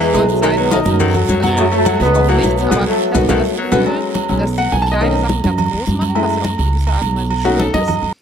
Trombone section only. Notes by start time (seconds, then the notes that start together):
0.00 E3 G#3
0.28 F#3 A3
0.57 G#3 B3
0.72 F#3 A3
0.87 D#3 F#3
1.58 F#3 A3
1.72 F#3 A3
2.01 G#3 B3
2.29 F#3 A3
2.58 F#3 B3
2.87 F#3 A3
3.16 D#3 F#3
3.30 F#3 A3
3.59 F#3 B3